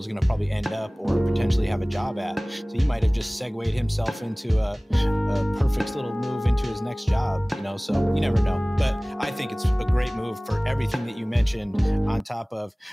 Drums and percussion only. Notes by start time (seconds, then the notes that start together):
0.22 kick, closed hi-hat
0.63 cross-stick, closed hi-hat
1.08 closed hi-hat
1.50 kick, closed hi-hat
1.92 closed hi-hat
2.37 cross-stick, closed hi-hat
2.79 kick, closed hi-hat
3.02 kick, closed hi-hat
3.21 closed hi-hat
3.65 closed hi-hat
4.06 cross-stick, closed hi-hat
4.50 kick, closed hi-hat
4.74 closed hi-hat
4.93 kick, closed hi-hat
5.35 closed hi-hat
5.59 kick, closed hi-hat
5.80 cross-stick, closed hi-hat
6.23 closed hi-hat
6.46 kick
6.64 closed hi-hat
7.08 kick, closed hi-hat
7.50 cross-stick, closed hi-hat
7.94 closed hi-hat
8.36 kick, closed hi-hat
8.78 kick, closed hi-hat
9.02 closed hi-hat
9.23 cross-stick, closed hi-hat
9.64 kick, closed hi-hat
9.88 kick
10.07 closed hi-hat
10.50 closed hi-hat
10.91 cross-stick, closed hi-hat
11.35 kick, closed hi-hat
11.79 kick, closed hi-hat